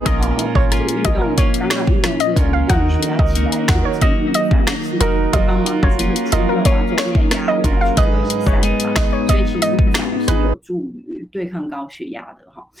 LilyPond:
<<
  \new Staff \with { instrumentName = "Synth pluck" } { \time 4/4 \key ees \minor \tempo 4 = 91 ees''16 r8 des''16 r8 ees''16 bes'16 des''16 r16 des''16 r8 ees''16 r16 f''16 | ges''16 r8 ees''16 r8 ges''16 des''16 ees''16 r16 ees''16 r8. bes'16 r16 | ees''16 r8 des''16 r8 ees''16 bes'16 des''16 r16 des''16 r8 ees''16 r16 f''16 | ees''16 r8 des''16 r8 ees''16 des''16 ees''16 r16 ees''16 r8. ces''16 r16 | }
  \new Staff \with { instrumentName = "Grand piano" } { \time 4/4 \key ees \minor <des' f' bes'>8. <des' f' bes'>8. <des' f' bes'>8 r4. <des' f' bes'>8 | <ees' ges' bes'>8. <ees' ges' bes'>8. <ees' ges' bes'>8 r4. <ees' ges' bes'>8 | <f' ges' bes'>8. <f' ges' bes'>8. <f' ges' bes'>8 r4. <f' ges' bes'>8 | <ees' aes' ces''>8. <ees' aes' ces''>8. <ees' aes' ces''>8 r4. <ees' aes' ces''>8 | }
  \new Staff \with { instrumentName = "Ambient pad" } { \time 4/4 \key ees \minor << { <f des'>1 | <ges ees'>1 | <des' bes' f''>1 | <aes ees'>1 | } \\ { bes1~ | bes1 | aes'1 | ces'1 | } >> }
  \new Staff \with { instrumentName = "Clean electric guitar" } { \time 4/4 \key ees \minor bes,4 <bes des' f'>4 <bes des' f'>4 des'4 | ees4 <bes ees' ges'>4 <bes ees' ges'>4 ees'4 | ges4 <bes des' f'>4 <bes des' f'>4 des'4 | aes,4 <aes ces' ees'>4 <aes ces' ees'>4 ces'4 | }
  \new Staff \with { instrumentName = "808-style bass" } { \clef bass \time 4/4 \key ees \minor bes,,8 r16 aes,,8 r16 bes,,16 r4. r16 des,8 | ees,8 r16 des,8 r16 ees,16 r4. r16 f,,8 | ges,,8 r16 f,,8 r16 ges,,16 r4. r16 ges,,8 | aes,,8 r16 ges,,8 r16 aes,,16 r4. r16 aes,,8 | }
  \new DrumStaff \with { instrumentName = "Drums" } \drummode { \time 4/4 <hh bd>16 hh16 hh16 bd16 <hh ss>16 hh16 <hh bd>8 <hh bd>16 hh16 <hh ss sn>16 bd16 <hh ss sn>16 hh16 <hh bd>8 | <hh bd>8 hh16 bd16 hh16 hh16 <hh bd ss sn>8 <hh bd>8 hh16 bd16 <hh ss sn>8 hh8 | <hh bd>8 hh16 bd16 hh16 hh16 hh8 <hh bd>8 <hh ss sn>16 bd16 <hh ss sn>8 <hh bd>8 | <hh bd>8 hh16 bd16 hh16 hh16 <hh bd ss sn>8 <hh bd>8 hh16 bd16 <hh ss sn>8 hh8 | }
>>